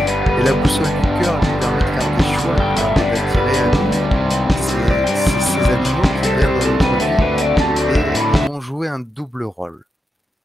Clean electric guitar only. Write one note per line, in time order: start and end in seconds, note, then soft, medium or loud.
0.08 0.26 B4 medium
0.29 1.03 B4 medium
2.60 2.77 G5 medium
2.78 2.98 E5 medium
2.98 3.18 D5 medium
3.18 3.35 B4 medium
3.37 4.11 B4 loud
4.91 5.02 D5 medium
5.04 5.15 G5 medium
5.17 5.28 D5 medium
5.30 5.41 D5 medium
5.43 5.53 G5 medium
5.55 5.69 D5 medium
5.69 5.86 C5 loud
6.25 6.42 A4 loud
6.44 6.62 C5 medium
6.64 6.81 A4 medium
6.84 7.01 B4 medium
7.02 7.19 E5 medium
7.22 7.41 B4 medium
7.41 7.58 D5 medium
7.60 7.77 A5 medium
7.78 7.96 D5 medium
7.97 8.15 E5 loud
8.17 8.35 B5 medium
8.35 8.47 E5 medium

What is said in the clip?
Et la boussole du cœur, elle nous permet de faire des choix, elle nous permet d'attirer à nous ces, ces animaux qui viennent dans notre vie et ils vont jouer un double rôle.